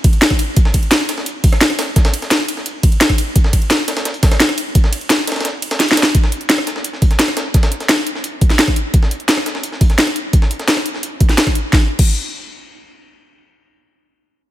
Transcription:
0.04 kick, closed hi-hat, ride
0.13 closed hi-hat
0.22 snare, closed hi-hat
0.30 kick, cross-stick, closed hi-hat
0.39 closed hi-hat, open hi-hat, ride
0.57 kick, closed hi-hat
0.65 snare
0.74 kick, closed hi-hat, ride
0.83 closed hi-hat
0.91 snare, closed hi-hat
1.09 snare, closed hi-hat, ride
1.18 snare
1.26 closed hi-hat
1.44 kick, closed hi-hat, open hi-hat, ride
1.52 cross-stick, snare, closed hi-hat
1.61 snare, closed hi-hat
1.70 cross-stick, closed hi-hat
1.79 snare, closed hi-hat, open hi-hat, ride
1.96 kick, snare, closed hi-hat
2.05 snare, closed hi-hat
2.14 closed hi-hat, ride
2.22 snare, closed hi-hat
2.31 snare, closed hi-hat
2.40 closed hi-hat
2.48 closed hi-hat, ride
2.57 snare
2.66 closed hi-hat
2.83 kick, closed hi-hat, ride
2.92 closed hi-hat
3.01 snare, closed hi-hat
3.09 kick, cross-stick, closed hi-hat
3.18 closed hi-hat, open hi-hat, ride
3.36 kick, closed hi-hat
3.44 snare
3.53 kick, closed hi-hat, ride
3.62 closed hi-hat
3.70 snare, closed hi-hat
3.88 snare, closed hi-hat, ride
3.97 snare, closed hi-hat
4.05 snare, closed hi-hat
4.14 closed hi-hat
4.23 kick, snare, closed hi-hat, ride
4.32 cross-stick, snare, closed hi-hat
4.40 snare, closed hi-hat
4.49 cross-stick, closed hi-hat
4.58 closed hi-hat, open hi-hat, ride
4.75 kick, closed hi-hat
4.84 snare
4.93 closed hi-hat, ride
5.01 closed hi-hat
5.10 snare, closed hi-hat
5.19 closed hi-hat
5.27 snare, closed hi-hat, ride
5.32 snare, closed hi-hat
5.36 snare, closed hi-hat
5.41 snare, closed hi-hat
5.45 snare, closed hi-hat
5.62 closed hi-hat, ride
5.71 snare, closed hi-hat
5.80 snare, closed hi-hat
5.88 snare, closed hi-hat
5.97 snare, closed hi-hat, open hi-hat, ride
6.03 snare
6.15 kick, closed hi-hat
6.24 snare
6.32 closed hi-hat
6.41 closed hi-hat
6.50 snare, closed hi-hat
6.58 cross-stick
6.67 snare, closed hi-hat
6.76 snare
6.84 closed hi-hat
6.93 snare
7.02 kick, closed hi-hat, open hi-hat
7.11 snare, closed hi-hat
7.19 snare, closed hi-hat
7.28 cross-stick, closed hi-hat
7.37 snare, closed hi-hat
7.54 kick, snare, closed hi-hat
7.63 snare, closed hi-hat
7.72 closed hi-hat
7.80 snare, closed hi-hat
7.89 snare, closed hi-hat
7.98 closed hi-hat
8.07 closed hi-hat
8.15 snare
8.24 closed hi-hat
8.41 kick, closed hi-hat
8.50 snare, closed hi-hat
8.59 snare, closed hi-hat
8.68 kick, cross-stick, closed hi-hat
8.76 closed hi-hat
8.94 kick, closed hi-hat
9.03 snare
9.11 closed hi-hat
9.20 closed hi-hat
9.29 snare, closed hi-hat
9.37 cross-stick
9.46 snare, closed hi-hat
9.55 snare
9.63 closed hi-hat
9.72 snare
9.81 kick, closed hi-hat, open hi-hat
9.90 snare, closed hi-hat
9.98 snare, closed hi-hat
10.07 cross-stick, closed hi-hat
10.16 closed hi-hat
10.33 kick, closed hi-hat
10.42 snare
10.51 closed hi-hat
10.59 snare, closed hi-hat
10.68 snare, closed hi-hat
10.77 cross-stick, closed hi-hat
10.86 closed hi-hat
10.94 snare
11.03 closed hi-hat
11.21 kick, closed hi-hat
11.29 snare, closed hi-hat
11.38 snare, closed hi-hat
11.47 kick, cross-stick, closed hi-hat
11.55 closed hi-hat
11.73 kick, snare
11.99 kick, crash

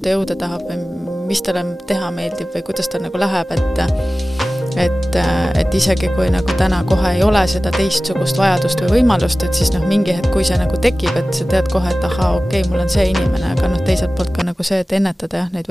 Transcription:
0.20 G3 C4 C5
0.26 D#4 G4
0.55 D#5
0.65 C5
1.07 C5
1.28 A#4
1.49 C5
1.91 C5
2.22 D#5
2.32 C5
2.74 C5
2.95 A#4
3.15 C5
3.53 C3 D#3 G3 C4
3.57 C2 D#4 C5, kick, closed hi-hat
3.61 G4
3.88 C2 D#5, kick, closed hi-hat
3.99 C2 C5
4.19 closed hi-hat
4.40 C3 C5, clap, closed hi-hat
4.61 A#4
4.72 closed hi-hat
4.82 C2 C5
5.03 closed hi-hat
5.24 C5, closed hi-hat
5.34 D#2
5.45 C2, cross-stick
5.55 C2 D#5, kick, closed hi-hat
5.65 C5
5.76 C3
5.86 C2, closed hi-hat
5.97 closed hi-hat
6.07 C5
6.17 A#1
6.28 C2 A#4, kick
6.38 closed hi-hat
6.47 G3 C4 D#4 C5, clap
6.51 F4
6.59 C2, kick
6.69 open hi-hat
6.80 C3
6.86 G3 C4
6.90 C2 G3 D#4 C5, kick, closed hi-hat
6.95 G4
7.11 G2
7.22 C2 D#5, kick, closed hi-hat
7.32 C2 C5
7.53 closed hi-hat
7.63 D#2
7.74 C2 C5, clap, closed hi-hat
7.94 A#4
8.05 closed hi-hat
8.15 C3 C5
8.36 closed hi-hat
8.57 C5, closed hi-hat
8.67 D#3
8.78 C3, cross-stick
8.88 C2 D#5, kick, closed hi-hat
8.98 C5
9.09 C3
9.20 C2, closed hi-hat
9.30 closed hi-hat
9.40 C5
9.60 C2 G3 C4 D#4 A#4, kick
9.64 G4
9.72 closed hi-hat
9.82 C5
10.20 G3 C4
10.24 C2 D#4 C5, kick, closed hi-hat
10.28 G4
10.55 C2 D#5, kick, closed hi-hat
10.65 C2 C5
10.86 closed hi-hat
11.07 C3 C5, clap, closed hi-hat
11.28 A#4
11.38 closed hi-hat
11.49 C2 C5
11.70 closed hi-hat
11.90 C5, closed hi-hat
12.01 D#2
12.11 C2, cross-stick
12.22 C2 D#5, kick, closed hi-hat
12.32 C5
12.43 C3
12.53 C2, closed hi-hat
12.64 closed hi-hat
12.74 C5
12.84 A#1
12.95 C2 A#4, kick
13.05 closed hi-hat
13.14 G3 C4 D#4 C5, clap
13.18 F4
13.26 C2, kick
13.36 open hi-hat
13.47 C3
13.53 G3 C4
13.57 C2 C3 D#3 D#4 C5, kick, closed hi-hat
13.61 G4
13.78 G2
13.88 C2 D#5, kick, closed hi-hat
13.99 C2 C5
14.20 closed hi-hat
14.30 D#2

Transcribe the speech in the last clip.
ta jõuda tahab või mis talle teha meeldib või kuidas tal nagu läheb, et et, et isegi kui nagu täna kohe ei ole seda teistsugust vajadust või võimalust, et siis noh, mingi hetk, kui see nagu tekib, et sa tead kohe, et ahaa, okei okay,, mul on see inimene, aga noh, teiselt poolt ka nagu see, et ennetada jah, neid